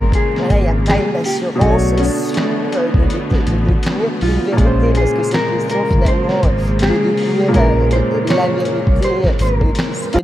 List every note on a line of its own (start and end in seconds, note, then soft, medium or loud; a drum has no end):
0.00 0.11 G1 medium
0.00 1.55 A#2 medium
0.00 1.59 C#3 medium
0.00 1.57 G#3 medium
0.00 1.59 G#3 medium
0.00 1.59 A#3 medium
0.00 1.59 C#4 medium
0.00 0.12 A#4 medium
0.00 1.61 C5 medium
0.12 0.84 G#4 medium
0.12 kick medium
0.12 closed hi-hat medium
0.36 snare soft
0.50 0.99 G#1 loud
0.50 kick medium
0.50 closed hi-hat medium
0.86 1.23 G#4 medium
0.86 snare loud
0.86 closed hi-hat medium
0.91 finger snap medium
1.24 1.36 G4 medium
1.24 open hi-hat medium
1.55 4.51 B2 medium
1.60 2.10 B1 loud
1.60 4.55 D3 medium
1.60 4.53 A3 medium
1.60 4.55 A3 medium
1.60 4.55 B3 medium
1.60 2.00 F#4 medium
1.60 kick loud
1.60 closed hi-hat medium
1.64 4.55 D4 medium
1.69 4.58 C#5 medium
1.97 4.17 D4 medium
1.97 closed hi-hat medium
2.34 snare loud
2.34 closed hi-hat medium
2.38 finger snap medium
2.72 closed hi-hat medium
2.94 3.08 C#2 medium
2.94 kick loud
3.10 closed hi-hat medium
3.31 kick medium
3.31 snare soft
3.47 3.78 A1 medium
3.47 closed hi-hat medium
3.69 kick medium
3.83 snare loud
3.83 closed hi-hat medium
3.88 finger snap medium
4.21 4.38 B1 medium
4.21 4.92 F4 medium
4.21 open hi-hat medium
4.53 7.47 A#2 medium
4.57 5.06 A#1 loud
4.57 10.19 C#3 medium
4.57 7.50 G#3 medium
4.57 10.19 G#3 medium
4.57 10.19 A#3 medium
4.57 kick loud
4.57 closed hi-hat medium
4.61 7.52 C#4 medium
4.66 7.54 C5 medium
4.95 5.34 G#4 medium
4.95 closed hi-hat medium
5.31 5.70 A#4 loud
5.31 snare loud
5.31 closed hi-hat medium
5.35 finger snap medium
5.70 6.08 A#4 loud
5.70 closed hi-hat medium
5.91 6.04 G1 medium
5.91 kick loud
6.05 6.77 C5 loud
6.05 kick medium
6.05 closed hi-hat medium
6.29 snare soft
6.43 6.91 G#1 medium
6.43 kick medium
6.43 closed hi-hat medium
6.79 7.51 G#4 loud
6.79 snare loud
6.79 closed hi-hat medium
6.84 finger snap medium
7.17 open hi-hat medium
7.48 10.19 A#2 medium
7.53 8.02 A#1 loud
7.53 10.14 G#3 medium
7.53 7.90 A#4 loud
7.53 kick loud
7.53 closed hi-hat medium
7.57 10.19 C#4 medium
7.62 10.19 A#4 medium
7.91 8.30 C5 loud
7.91 closed hi-hat medium
8.27 8.99 C#5 loud
8.27 snare loud
8.27 closed hi-hat medium
8.32 finger snap medium
8.65 closed hi-hat medium
8.87 9.00 C2 medium
8.87 kick loud
9.02 9.14 C5 loud
9.02 closed hi-hat medium
9.24 kick medium
9.24 snare soft
9.39 9.71 G#1 medium
9.39 10.11 A#4 loud
9.39 closed hi-hat medium
9.61 kick medium
9.75 snare loud
9.75 closed hi-hat medium
9.80 finger snap medium
10.13 10.19 A#1 medium
10.13 10.19 G#3 medium
10.13 10.19 F4 loud
10.13 closed hi-hat medium